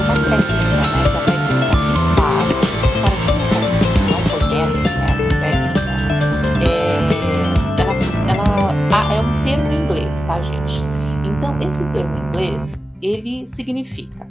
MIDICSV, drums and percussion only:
0, 0, Header, 1, 2, 480
1, 0, Start_track
1, 0, Key_signature, -1, "minor"
1, 0, Tempo, 448766
1, 2321, Time_signature, 5, 2, 24, 8
1, 14863, End_track
2, 0, Start_track
2, 0, Title_t, "Drums"
2, 172, Note_on_c, 9, 51, 82
2, 173, Note_on_c, 9, 38, 34
2, 279, Note_off_c, 9, 51, 0
2, 280, Note_off_c, 9, 38, 0
2, 417, Note_on_c, 9, 51, 112
2, 418, Note_on_c, 9, 38, 117
2, 524, Note_off_c, 9, 51, 0
2, 525, Note_off_c, 9, 38, 0
2, 660, Note_on_c, 9, 51, 82
2, 661, Note_on_c, 9, 38, 33
2, 767, Note_off_c, 9, 51, 0
2, 768, Note_off_c, 9, 38, 0
2, 897, Note_on_c, 9, 51, 112
2, 898, Note_on_c, 9, 38, 39
2, 1004, Note_off_c, 9, 51, 0
2, 1005, Note_off_c, 9, 38, 0
2, 1130, Note_on_c, 9, 36, 71
2, 1133, Note_on_c, 9, 51, 79
2, 1237, Note_off_c, 9, 36, 0
2, 1240, Note_off_c, 9, 51, 0
2, 1370, Note_on_c, 9, 51, 111
2, 1371, Note_on_c, 9, 38, 126
2, 1477, Note_off_c, 9, 51, 0
2, 1478, Note_off_c, 9, 38, 0
2, 1612, Note_on_c, 9, 51, 83
2, 1719, Note_off_c, 9, 51, 0
2, 1846, Note_on_c, 9, 36, 103
2, 1846, Note_on_c, 9, 51, 103
2, 1953, Note_off_c, 9, 36, 0
2, 1953, Note_off_c, 9, 51, 0
2, 2091, Note_on_c, 9, 51, 82
2, 2198, Note_off_c, 9, 51, 0
2, 2326, Note_on_c, 9, 36, 117
2, 2326, Note_on_c, 9, 51, 105
2, 2433, Note_off_c, 9, 36, 0
2, 2433, Note_off_c, 9, 51, 0
2, 2572, Note_on_c, 9, 51, 72
2, 2573, Note_on_c, 9, 38, 35
2, 2679, Note_off_c, 9, 51, 0
2, 2680, Note_off_c, 9, 38, 0
2, 2809, Note_on_c, 9, 51, 94
2, 2810, Note_on_c, 9, 38, 114
2, 2916, Note_off_c, 9, 51, 0
2, 2917, Note_off_c, 9, 38, 0
2, 3043, Note_on_c, 9, 36, 79
2, 3055, Note_on_c, 9, 51, 69
2, 3150, Note_off_c, 9, 36, 0
2, 3162, Note_off_c, 9, 51, 0
2, 3279, Note_on_c, 9, 36, 115
2, 3279, Note_on_c, 9, 51, 103
2, 3280, Note_on_c, 9, 38, 39
2, 3386, Note_off_c, 9, 36, 0
2, 3386, Note_off_c, 9, 51, 0
2, 3387, Note_off_c, 9, 38, 0
2, 3516, Note_on_c, 9, 36, 76
2, 3521, Note_on_c, 9, 51, 68
2, 3623, Note_off_c, 9, 36, 0
2, 3628, Note_off_c, 9, 51, 0
2, 3758, Note_on_c, 9, 38, 70
2, 3865, Note_off_c, 9, 38, 0
2, 4077, Note_on_c, 9, 38, 91
2, 4184, Note_off_c, 9, 38, 0
2, 4231, Note_on_c, 9, 38, 74
2, 4232, Note_on_c, 9, 36, 103
2, 4338, Note_off_c, 9, 38, 0
2, 4339, Note_off_c, 9, 36, 0
2, 4391, Note_on_c, 9, 38, 106
2, 4498, Note_off_c, 9, 38, 0
2, 4554, Note_on_c, 9, 38, 99
2, 4661, Note_off_c, 9, 38, 0
2, 4713, Note_on_c, 9, 36, 95
2, 4721, Note_on_c, 9, 49, 77
2, 4820, Note_off_c, 9, 36, 0
2, 4828, Note_off_c, 9, 49, 0
2, 4957, Note_on_c, 9, 42, 53
2, 5064, Note_off_c, 9, 42, 0
2, 5189, Note_on_c, 9, 42, 73
2, 5190, Note_on_c, 9, 38, 90
2, 5296, Note_off_c, 9, 42, 0
2, 5297, Note_off_c, 9, 38, 0
2, 5432, Note_on_c, 9, 42, 51
2, 5433, Note_on_c, 9, 36, 64
2, 5539, Note_off_c, 9, 42, 0
2, 5540, Note_off_c, 9, 36, 0
2, 5667, Note_on_c, 9, 42, 66
2, 5673, Note_on_c, 9, 36, 95
2, 5774, Note_off_c, 9, 42, 0
2, 5780, Note_off_c, 9, 36, 0
2, 5910, Note_on_c, 9, 42, 50
2, 5915, Note_on_c, 9, 36, 64
2, 6017, Note_off_c, 9, 42, 0
2, 6022, Note_off_c, 9, 36, 0
2, 6153, Note_on_c, 9, 42, 64
2, 6154, Note_on_c, 9, 38, 93
2, 6260, Note_off_c, 9, 42, 0
2, 6261, Note_off_c, 9, 38, 0
2, 6397, Note_on_c, 9, 42, 53
2, 6504, Note_off_c, 9, 42, 0
2, 6642, Note_on_c, 9, 42, 65
2, 6749, Note_off_c, 9, 42, 0
2, 6887, Note_on_c, 9, 42, 50
2, 6994, Note_off_c, 9, 42, 0
2, 7116, Note_on_c, 9, 42, 67
2, 7119, Note_on_c, 9, 36, 96
2, 7223, Note_off_c, 9, 42, 0
2, 7226, Note_off_c, 9, 36, 0
2, 7366, Note_on_c, 9, 42, 50
2, 7368, Note_on_c, 9, 38, 28
2, 7473, Note_off_c, 9, 42, 0
2, 7474, Note_off_c, 9, 38, 0
2, 7597, Note_on_c, 9, 42, 68
2, 7598, Note_on_c, 9, 38, 89
2, 7704, Note_off_c, 9, 42, 0
2, 7705, Note_off_c, 9, 38, 0
2, 7851, Note_on_c, 9, 42, 46
2, 7958, Note_off_c, 9, 42, 0
2, 8083, Note_on_c, 9, 42, 74
2, 8084, Note_on_c, 9, 36, 91
2, 8190, Note_off_c, 9, 42, 0
2, 8191, Note_off_c, 9, 36, 0
2, 8320, Note_on_c, 9, 42, 48
2, 8322, Note_on_c, 9, 36, 61
2, 8427, Note_off_c, 9, 42, 0
2, 8429, Note_off_c, 9, 36, 0
2, 8567, Note_on_c, 9, 38, 48
2, 8674, Note_off_c, 9, 38, 0
2, 8886, Note_on_c, 9, 48, 58
2, 8993, Note_off_c, 9, 48, 0
2, 9046, Note_on_c, 9, 36, 88
2, 9046, Note_on_c, 9, 47, 51
2, 9153, Note_off_c, 9, 36, 0
2, 9153, Note_off_c, 9, 47, 0
2, 9203, Note_on_c, 9, 45, 76
2, 9310, Note_off_c, 9, 45, 0
2, 9523, Note_on_c, 9, 38, 84
2, 9630, Note_off_c, 9, 38, 0
2, 14863, End_track
0, 0, End_of_file